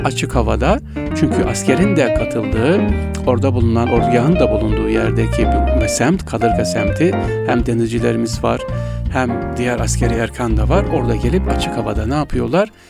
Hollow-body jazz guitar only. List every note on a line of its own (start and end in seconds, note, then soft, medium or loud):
0.01 0.59 G4 medium
0.96 1.07 D3 medium
0.96 1.07 D4 medium
1.11 1.32 D#3 medium
1.11 1.32 D#4 medium
1.34 1.44 F#3 medium
1.34 1.44 F#4 medium
1.47 1.68 G3 medium
1.47 1.68 G4 medium
1.69 1.80 A#3 medium
1.69 1.80 A#4 medium
1.83 2.05 C#4 medium
1.83 2.04 C#5 medium
2.06 2.17 D#4 medium
2.06 2.17 D#5 loud
2.19 2.41 D4 medium
2.19 2.41 D5 medium
2.43 2.53 C4 medium
2.43 2.53 C5 medium
2.56 2.77 A#3 medium
2.56 2.77 A#4 medium
2.79 2.89 G#3 medium
2.79 2.89 G#4 medium
2.91 3.46 G3 medium
2.91 3.46 G4 medium
3.86 3.97 G5 medium
4.00 4.23 F5 medium
4.23 4.34 D5 medium
4.35 4.59 D#5 medium
4.59 4.70 C5 medium
4.72 4.94 A4 medium
4.95 5.09 F4 medium
5.09 5.19 G4 medium
5.21 5.31 A#4 medium
5.33 5.43 D5 medium
5.45 5.67 F5 loud
5.67 5.79 D#5 medium
5.81 5.94 D5 loud
6.42 6.54 F5 loud
6.54 6.75 D#5 medium
6.78 6.88 D5 medium
6.90 7.12 C5 medium
7.13 7.24 A#4 medium
7.28 7.49 A4 medium
7.49 7.56 F4 medium